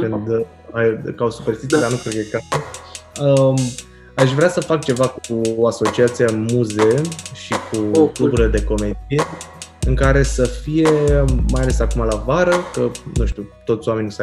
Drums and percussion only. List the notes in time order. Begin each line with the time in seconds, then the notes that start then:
0.03 closed hi-hat
0.14 clap
0.24 closed hi-hat
0.31 closed hi-hat
0.38 closed hi-hat
0.45 closed hi-hat
0.52 closed hi-hat
0.59 closed hi-hat
1.70 closed hi-hat, crash
1.91 closed hi-hat
2.12 closed hi-hat
2.53 clap, closed hi-hat
2.74 closed hi-hat
2.95 closed hi-hat
3.16 closed hi-hat
3.37 closed hi-hat
3.58 open hi-hat
3.78 closed hi-hat
4.20 clap, closed hi-hat
4.41 closed hi-hat
4.62 closed hi-hat
4.83 closed hi-hat
4.90 closed hi-hat
4.96 closed hi-hat
5.03 closed hi-hat
5.24 closed hi-hat
5.45 closed hi-hat
5.87 clap, closed hi-hat
6.08 closed hi-hat
6.28 closed hi-hat
6.49 closed hi-hat
6.70 closed hi-hat
6.80 clap
6.91 closed hi-hat, open hi-hat
6.98 closed hi-hat
7.05 closed hi-hat
7.12 closed hi-hat
7.19 closed hi-hat
7.26 closed hi-hat
7.53 clap, closed hi-hat
7.74 closed hi-hat
7.95 closed hi-hat
8.16 closed hi-hat
8.37 kick, closed hi-hat
8.58 closed hi-hat
8.78 closed hi-hat
9.20 clap, closed hi-hat
9.41 closed hi-hat
9.62 closed hi-hat
9.82 kick, closed hi-hat
10.03 kick, closed hi-hat
10.24 open hi-hat
10.45 closed hi-hat
10.87 clap, closed hi-hat
11.08 kick, closed hi-hat
11.28 kick, closed hi-hat
11.39 kick
11.49 closed hi-hat
11.56 closed hi-hat
11.63 closed hi-hat
11.70 kick, closed hi-hat
11.91 closed hi-hat
12.12 closed hi-hat
12.53 clap, closed hi-hat
12.74 closed hi-hat
12.95 closed hi-hat
13.16 kick, closed hi-hat